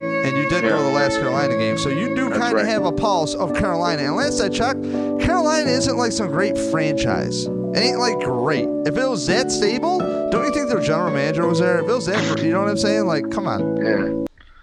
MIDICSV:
0, 0, Header, 1, 5, 480
1, 0, Start_track
1, 0, Key_signature, 2, "major"
1, 0, Tempo, 717703
1, 1858, Time_signature, 4, 2, 24, 8
1, 4262, Tempo, 727273
1, 7142, Tempo, 714286
1, 9514, End_track
2, 0, Start_track
2, 0, Title_t, "Cello"
2, 0, Program_c, 0, 42
2, 0, Note_on_c, 0, 73, 85
2, 439, Note_on_c, 0, 69, 80
2, 449, Note_off_c, 0, 73, 0
2, 906, Note_off_c, 0, 69, 0
2, 910, Note_on_c, 0, 73, 67
2, 1597, Note_off_c, 0, 73, 0
2, 9514, End_track
3, 0, Start_track
3, 0, Title_t, "Nylon-string guitar"
3, 0, Program_c, 1, 24
3, 6192, Note_on_c, 1, 66, 66
3, 6425, Note_on_c, 1, 69, 59
3, 6436, Note_off_c, 1, 66, 0
3, 6647, Note_off_c, 1, 69, 0
3, 6653, Note_on_c, 1, 76, 75
3, 6886, Note_off_c, 1, 76, 0
3, 6889, Note_on_c, 1, 74, 83
3, 7364, Note_off_c, 1, 74, 0
3, 7367, Note_on_c, 1, 73, 68
3, 7607, Note_on_c, 1, 71, 72
3, 7622, Note_off_c, 1, 73, 0
3, 7845, Note_off_c, 1, 71, 0
3, 7848, Note_on_c, 1, 69, 67
3, 8309, Note_off_c, 1, 69, 0
3, 9514, End_track
4, 0, Start_track
4, 0, Title_t, "Tine electric piano"
4, 0, Program_c, 2, 4
4, 0, Note_on_c, 2, 33, 45
4, 0, Note_on_c, 2, 45, 47
4, 0, Note_on_c, 2, 57, 67
4, 0, Note_on_c, 2, 61, 60
4, 0, Note_on_c, 2, 64, 62
4, 0, Note_on_c, 2, 73, 81
4, 55, Control_c, 2, 64, 127
4, 258, Note_off_c, 2, 57, 0
4, 260, Note_off_c, 2, 61, 0
4, 261, Note_off_c, 2, 64, 0
4, 261, Note_off_c, 2, 73, 0
4, 424, Note_on_c, 2, 57, 51
4, 424, Note_on_c, 2, 61, 51
4, 426, Note_on_c, 2, 64, 47
4, 431, Note_on_c, 2, 73, 62
4, 580, Note_off_c, 2, 57, 0
4, 581, Note_off_c, 2, 61, 0
4, 582, Note_off_c, 2, 64, 0
4, 584, Note_off_c, 2, 73, 0
4, 654, Note_on_c, 2, 57, 45
4, 655, Note_on_c, 2, 61, 46
4, 659, Note_on_c, 2, 64, 45
4, 661, Note_on_c, 2, 73, 56
4, 815, Note_off_c, 2, 57, 0
4, 816, Note_off_c, 2, 61, 0
4, 817, Note_off_c, 2, 64, 0
4, 818, Note_off_c, 2, 73, 0
4, 898, Note_on_c, 2, 57, 54
4, 902, Note_on_c, 2, 61, 47
4, 902, Note_on_c, 2, 64, 49
4, 903, Note_on_c, 2, 73, 56
4, 1215, Note_off_c, 2, 57, 0
4, 1217, Note_off_c, 2, 61, 0
4, 1217, Note_off_c, 2, 64, 0
4, 1217, Note_off_c, 2, 73, 0
4, 1376, Note_on_c, 2, 57, 57
4, 1377, Note_on_c, 2, 64, 55
4, 1378, Note_on_c, 2, 61, 48
4, 1380, Note_on_c, 2, 73, 63
4, 1694, Note_off_c, 2, 57, 0
4, 1695, Note_off_c, 2, 61, 0
4, 1695, Note_off_c, 2, 64, 0
4, 1696, Note_off_c, 2, 73, 0
4, 1833, Note_off_c, 2, 45, 0
4, 1834, Note_off_c, 2, 33, 0
4, 1851, Note_on_c, 2, 59, 79
4, 1851, Note_on_c, 2, 62, 83
4, 1853, Note_on_c, 2, 43, 59
4, 1855, Note_on_c, 2, 67, 81
4, 1856, Note_on_c, 2, 31, 64
4, 1858, Note_on_c, 2, 74, 95
4, 1867, Control_c, 2, 64, 0
4, 1995, Control_c, 2, 64, 127
4, 2172, Note_off_c, 2, 59, 0
4, 2172, Note_off_c, 2, 62, 0
4, 2173, Note_off_c, 2, 67, 0
4, 2175, Note_off_c, 2, 74, 0
4, 2337, Note_on_c, 2, 62, 62
4, 2338, Note_on_c, 2, 59, 68
4, 2340, Note_on_c, 2, 74, 76
4, 2341, Note_on_c, 2, 67, 61
4, 2496, Note_off_c, 2, 62, 0
4, 2497, Note_off_c, 2, 59, 0
4, 2498, Note_off_c, 2, 67, 0
4, 2498, Note_off_c, 2, 74, 0
4, 2580, Note_on_c, 2, 59, 66
4, 2583, Note_on_c, 2, 62, 57
4, 2585, Note_on_c, 2, 67, 62
4, 2586, Note_on_c, 2, 69, 68
4, 2738, Note_off_c, 2, 59, 0
4, 2739, Note_off_c, 2, 62, 0
4, 2740, Note_off_c, 2, 67, 0
4, 2741, Note_off_c, 2, 69, 0
4, 2815, Note_on_c, 2, 59, 71
4, 2819, Note_on_c, 2, 62, 62
4, 2820, Note_on_c, 2, 67, 56
4, 2820, Note_on_c, 2, 71, 67
4, 3133, Note_off_c, 2, 59, 0
4, 3135, Note_off_c, 2, 62, 0
4, 3136, Note_off_c, 2, 67, 0
4, 3136, Note_off_c, 2, 71, 0
4, 3302, Note_on_c, 2, 59, 72
4, 3304, Note_on_c, 2, 62, 70
4, 3305, Note_on_c, 2, 67, 64
4, 3307, Note_on_c, 2, 74, 77
4, 3618, Note_off_c, 2, 59, 0
4, 3619, Note_off_c, 2, 62, 0
4, 3620, Note_off_c, 2, 67, 0
4, 3621, Note_off_c, 2, 74, 0
4, 3750, Note_off_c, 2, 43, 0
4, 3751, Note_off_c, 2, 31, 0
4, 3776, Note_on_c, 2, 57, 83
4, 3779, Note_on_c, 2, 45, 55
4, 3781, Note_on_c, 2, 61, 79
4, 3782, Note_on_c, 2, 64, 80
4, 3783, Note_on_c, 2, 33, 61
4, 3784, Note_on_c, 2, 73, 99
4, 3787, Control_c, 2, 64, 0
4, 3893, Control_c, 2, 64, 127
4, 4095, Note_off_c, 2, 57, 0
4, 4097, Note_off_c, 2, 61, 0
4, 4098, Note_off_c, 2, 64, 0
4, 4099, Note_off_c, 2, 73, 0
4, 4252, Note_on_c, 2, 57, 66
4, 4253, Note_on_c, 2, 61, 57
4, 4257, Note_on_c, 2, 64, 59
4, 4259, Note_on_c, 2, 73, 73
4, 4413, Note_off_c, 2, 57, 0
4, 4414, Note_off_c, 2, 61, 0
4, 4416, Note_off_c, 2, 64, 0
4, 4417, Note_off_c, 2, 73, 0
4, 4490, Note_on_c, 2, 57, 60
4, 4492, Note_on_c, 2, 61, 55
4, 4494, Note_on_c, 2, 64, 56
4, 4496, Note_on_c, 2, 73, 67
4, 4652, Note_off_c, 2, 57, 0
4, 4653, Note_off_c, 2, 61, 0
4, 4654, Note_off_c, 2, 64, 0
4, 4656, Note_off_c, 2, 73, 0
4, 4712, Note_off_c, 2, 45, 0
4, 4713, Note_off_c, 2, 33, 0
4, 4729, Note_on_c, 2, 57, 59
4, 4730, Note_on_c, 2, 47, 54
4, 4730, Note_on_c, 2, 62, 54
4, 4732, Note_on_c, 2, 66, 57
4, 4733, Note_on_c, 2, 35, 55
4, 4733, Note_on_c, 2, 71, 65
4, 4745, Control_c, 2, 64, 0
4, 4852, Control_c, 2, 64, 127
4, 4979, Note_on_c, 2, 74, 47
4, 5054, Note_off_c, 2, 57, 0
4, 5054, Note_off_c, 2, 62, 0
4, 5055, Note_off_c, 2, 66, 0
4, 5055, Note_off_c, 2, 71, 0
4, 5092, Note_off_c, 2, 74, 0
4, 5098, Note_on_c, 2, 76, 49
4, 5213, Note_off_c, 2, 76, 0
4, 5218, Note_on_c, 2, 57, 65
4, 5219, Note_on_c, 2, 62, 59
4, 5221, Note_on_c, 2, 66, 63
4, 5221, Note_on_c, 2, 78, 53
4, 5222, Note_on_c, 2, 71, 67
4, 5336, Note_off_c, 2, 78, 0
4, 5352, Note_on_c, 2, 83, 54
4, 5541, Note_off_c, 2, 57, 0
4, 5542, Note_off_c, 2, 62, 0
4, 5543, Note_off_c, 2, 66, 0
4, 5543, Note_off_c, 2, 71, 0
4, 5677, Note_off_c, 2, 47, 0
4, 5678, Note_off_c, 2, 35, 0
4, 5685, Note_off_c, 2, 83, 0
4, 5707, Note_on_c, 2, 57, 69
4, 5710, Note_on_c, 2, 38, 53
4, 5711, Note_on_c, 2, 50, 54
4, 5712, Note_on_c, 2, 62, 57
4, 5712, Note_on_c, 2, 66, 56
4, 5712, Note_on_c, 2, 74, 74
4, 5716, Control_c, 2, 64, 0
4, 5811, Control_c, 2, 64, 127
4, 6023, Note_off_c, 2, 57, 0
4, 6026, Note_off_c, 2, 62, 0
4, 6026, Note_off_c, 2, 66, 0
4, 6026, Note_off_c, 2, 74, 0
4, 6182, Note_on_c, 2, 57, 51
4, 6183, Note_on_c, 2, 62, 52
4, 6188, Note_on_c, 2, 66, 46
4, 6191, Note_on_c, 2, 69, 55
4, 6501, Note_off_c, 2, 57, 0
4, 6501, Note_off_c, 2, 62, 0
4, 6503, Note_off_c, 2, 66, 0
4, 6505, Note_off_c, 2, 69, 0
4, 6660, Note_on_c, 2, 57, 49
4, 6662, Note_on_c, 2, 66, 51
4, 6663, Note_on_c, 2, 62, 45
4, 6665, Note_on_c, 2, 74, 62
4, 6976, Note_off_c, 2, 57, 0
4, 6977, Note_off_c, 2, 66, 0
4, 6978, Note_off_c, 2, 62, 0
4, 6979, Note_off_c, 2, 74, 0
4, 7136, Note_on_c, 2, 57, 55
4, 7139, Note_on_c, 2, 66, 51
4, 7140, Note_on_c, 2, 62, 51
4, 7143, Note_on_c, 2, 74, 63
4, 7456, Note_off_c, 2, 57, 0
4, 7458, Note_off_c, 2, 62, 0
4, 7458, Note_off_c, 2, 66, 0
4, 7460, Note_off_c, 2, 74, 0
4, 7596, Note_off_c, 2, 38, 0
4, 7597, Note_off_c, 2, 50, 0
4, 7612, Note_on_c, 2, 57, 54
4, 7616, Note_on_c, 2, 61, 54
4, 7617, Note_on_c, 2, 45, 51
4, 7618, Note_on_c, 2, 33, 49
4, 7618, Note_on_c, 2, 64, 51
4, 7620, Note_on_c, 2, 73, 58
4, 7631, Control_c, 2, 64, 0
4, 7738, Control_c, 2, 64, 127
4, 7935, Note_off_c, 2, 57, 0
4, 7937, Note_off_c, 2, 61, 0
4, 7938, Note_off_c, 2, 64, 0
4, 7939, Note_off_c, 2, 73, 0
4, 8098, Note_on_c, 2, 57, 55
4, 8100, Note_on_c, 2, 61, 50
4, 8102, Note_on_c, 2, 73, 64
4, 8104, Note_on_c, 2, 64, 49
4, 8418, Note_off_c, 2, 57, 0
4, 8419, Note_off_c, 2, 61, 0
4, 8420, Note_off_c, 2, 73, 0
4, 8421, Note_off_c, 2, 64, 0
4, 8573, Note_on_c, 2, 57, 68
4, 8574, Note_on_c, 2, 61, 60
4, 8577, Note_on_c, 2, 64, 58
4, 8579, Note_on_c, 2, 73, 72
4, 8894, Note_off_c, 2, 57, 0
4, 8894, Note_off_c, 2, 61, 0
4, 8896, Note_off_c, 2, 64, 0
4, 8897, Note_off_c, 2, 73, 0
4, 9059, Note_on_c, 2, 57, 72
4, 9062, Note_on_c, 2, 61, 61
4, 9062, Note_on_c, 2, 64, 63
4, 9063, Note_on_c, 2, 71, 81
4, 9376, Note_off_c, 2, 57, 0
4, 9377, Note_off_c, 2, 61, 0
4, 9377, Note_off_c, 2, 64, 0
4, 9377, Note_off_c, 2, 71, 0
4, 9509, Note_off_c, 2, 33, 0
4, 9509, Note_off_c, 2, 45, 0
4, 9514, End_track
5, 0, Start_track
5, 0, Title_t, "Fingered electric bass"
5, 0, Program_c, 3, 33
5, 0, Note_on_c, 3, 33, 65
5, 152, Note_off_c, 3, 33, 0
5, 902, Note_on_c, 3, 33, 62
5, 1110, Note_off_c, 3, 33, 0
5, 1140, Note_on_c, 3, 33, 69
5, 1768, Note_off_c, 3, 33, 0
5, 1857, Note_on_c, 3, 31, 60
5, 2067, Note_off_c, 3, 31, 0
5, 2822, Note_on_c, 3, 31, 73
5, 3029, Note_off_c, 3, 31, 0
5, 3062, Note_on_c, 3, 31, 70
5, 3690, Note_off_c, 3, 31, 0
5, 3781, Note_on_c, 3, 33, 64
5, 3990, Note_off_c, 3, 33, 0
5, 4740, Note_on_c, 3, 35, 65
5, 4951, Note_off_c, 3, 35, 0
5, 4980, Note_on_c, 3, 35, 70
5, 5615, Note_off_c, 3, 35, 0
5, 5710, Note_on_c, 3, 38, 63
5, 6127, Note_off_c, 3, 38, 0
5, 6192, Note_on_c, 3, 38, 70
5, 7022, Note_off_c, 3, 38, 0
5, 7139, Note_on_c, 3, 38, 63
5, 7560, Note_off_c, 3, 38, 0
5, 7620, Note_on_c, 3, 33, 70
5, 8042, Note_off_c, 3, 33, 0
5, 8101, Note_on_c, 3, 33, 68
5, 8939, Note_off_c, 3, 33, 0
5, 9060, Note_on_c, 3, 33, 71
5, 9477, Note_off_c, 3, 33, 0
5, 9514, End_track
0, 0, End_of_file